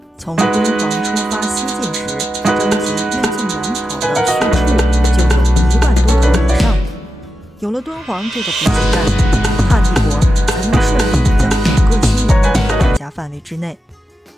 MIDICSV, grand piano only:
0, 0, Header, 1, 2, 480
1, 0, Start_track
1, 0, Key_signature, 5, "minor"
1, 0, Tempo, 517241
1, 364, Time_signature, 4, 2, 24, 8
1, 12033, End_track
2, 0, Start_track
2, 0, Title_t, "Grand piano"
2, 0, Program_c, 0, 0
2, 351, Note_on_c, 0, 56, 74
2, 363, Note_on_c, 0, 63, 68
2, 376, Note_on_c, 0, 66, 69
2, 389, Note_on_c, 0, 71, 85
2, 533, Control_c, 0, 64, 127
2, 2240, Note_off_c, 0, 56, 0
2, 2247, Note_off_c, 0, 63, 0
2, 2253, Note_off_c, 0, 66, 0
2, 2259, Note_off_c, 0, 71, 0
2, 2270, Note_on_c, 0, 56, 75
2, 2281, Note_on_c, 0, 63, 68
2, 2294, Note_on_c, 0, 66, 69
2, 2306, Note_on_c, 0, 71, 83
2, 3694, Note_off_c, 0, 63, 0
2, 3701, Note_off_c, 0, 66, 0
2, 3707, Note_off_c, 0, 71, 0
2, 3731, Note_on_c, 0, 80, 64
2, 3735, Note_on_c, 0, 71, 57
2, 3853, Note_off_c, 0, 80, 0
2, 3855, Note_off_c, 0, 71, 0
2, 3862, Note_on_c, 0, 78, 68
2, 3868, Note_on_c, 0, 70, 60
2, 3962, Note_off_c, 0, 78, 0
2, 3965, Note_off_c, 0, 70, 0
2, 3970, Note_on_c, 0, 75, 67
2, 3974, Note_on_c, 0, 66, 60
2, 4092, Note_off_c, 0, 75, 0
2, 4095, Note_off_c, 0, 66, 0
2, 4101, Note_on_c, 0, 71, 62
2, 4107, Note_on_c, 0, 63, 53
2, 4160, Note_off_c, 0, 56, 0
2, 4189, Note_on_c, 0, 57, 78
2, 4202, Note_on_c, 0, 62, 69
2, 4214, Note_off_c, 0, 71, 0
2, 4215, Control_c, 0, 64, 0
2, 4215, Note_on_c, 0, 66, 69
2, 4228, Note_on_c, 0, 71, 86
2, 4330, Note_off_c, 0, 63, 0
2, 4385, Control_c, 0, 64, 127
2, 5614, Note_off_c, 0, 62, 0
2, 5621, Note_off_c, 0, 66, 0
2, 5627, Note_off_c, 0, 71, 0
2, 5649, Note_on_c, 0, 69, 63
2, 5653, Note_on_c, 0, 61, 55
2, 5772, Note_off_c, 0, 69, 0
2, 5774, Note_off_c, 0, 61, 0
2, 5781, Note_on_c, 0, 71, 68
2, 5786, Note_on_c, 0, 62, 59
2, 5881, Note_off_c, 0, 71, 0
2, 5884, Note_off_c, 0, 62, 0
2, 5888, Note_on_c, 0, 73, 69
2, 5894, Note_on_c, 0, 64, 57
2, 6012, Note_off_c, 0, 73, 0
2, 6015, Note_off_c, 0, 64, 0
2, 6025, Note_on_c, 0, 74, 67
2, 6030, Note_on_c, 0, 66, 58
2, 6080, Note_off_c, 0, 57, 0
2, 6136, Control_c, 0, 64, 0
2, 6249, Note_off_c, 0, 74, 0
2, 6252, Note_off_c, 0, 66, 0
2, 8033, Note_on_c, 0, 56, 81
2, 8046, Note_on_c, 0, 63, 74
2, 8058, Note_on_c, 0, 66, 75
2, 8071, Note_on_c, 0, 70, 71
2, 8121, Note_off_c, 0, 70, 0
2, 8128, Note_on_c, 0, 71, 90
2, 8216, Control_c, 0, 64, 127
2, 9921, Note_off_c, 0, 56, 0
2, 9928, Note_off_c, 0, 63, 0
2, 9934, Note_off_c, 0, 66, 0
2, 9954, Note_on_c, 0, 56, 79
2, 9966, Note_on_c, 0, 63, 74
2, 9969, Note_off_c, 0, 71, 0
2, 9979, Note_on_c, 0, 66, 74
2, 9992, Note_on_c, 0, 71, 91
2, 11148, Note_off_c, 0, 66, 0
2, 11154, Note_off_c, 0, 71, 0
2, 11413, Note_on_c, 0, 82, 68
2, 11418, Note_on_c, 0, 73, 58
2, 11534, Note_off_c, 0, 82, 0
2, 11537, Note_off_c, 0, 73, 0
2, 11541, Note_on_c, 0, 80, 74
2, 11548, Note_on_c, 0, 71, 61
2, 11641, Note_off_c, 0, 80, 0
2, 11645, Note_off_c, 0, 71, 0
2, 11650, Note_on_c, 0, 78, 73
2, 11655, Note_on_c, 0, 70, 60
2, 11773, Note_off_c, 0, 78, 0
2, 11775, Note_off_c, 0, 70, 0
2, 11781, Note_on_c, 0, 75, 70
2, 11786, Note_on_c, 0, 66, 58
2, 11842, Note_off_c, 0, 56, 0
2, 11848, Note_off_c, 0, 63, 0
2, 11871, Note_on_c, 0, 57, 78
2, 11883, Note_off_c, 0, 66, 0
2, 11884, Note_on_c, 0, 62, 73
2, 11897, Note_on_c, 0, 66, 76
2, 11898, Control_c, 0, 64, 0
2, 11910, Note_on_c, 0, 71, 94
2, 12007, Note_off_c, 0, 75, 0
2, 12033, Note_off_c, 0, 57, 0
2, 12033, Note_off_c, 0, 62, 0
2, 12033, Note_off_c, 0, 66, 0
2, 12033, Note_off_c, 0, 71, 0
2, 12033, End_track
0, 0, End_of_file